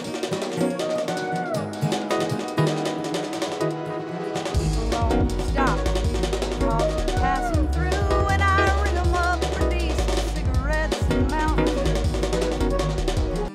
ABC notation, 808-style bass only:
X:1
M:4/4
L:1/8
Q:1/4=160
K:G#m
V:1 name="808-style bass" clef=bass
G,,,3 F,,, G,,, D,,,3 | C,,2 z B,,, E,,2 C,,2- | C,,3 B,,, z4 | G,,,2 z F,,,2 G,,,2 G,,,- |
G,,,3 F,,, G,,, D,,,3 | C,,2 z B,,, E,,2 C,,2- | C,,3 B,,,2 G,,,3 | G,,,2 z F,,,2 G,,,2 G,,,- |
G,,,3 F,,, G,,, D,,,3 |]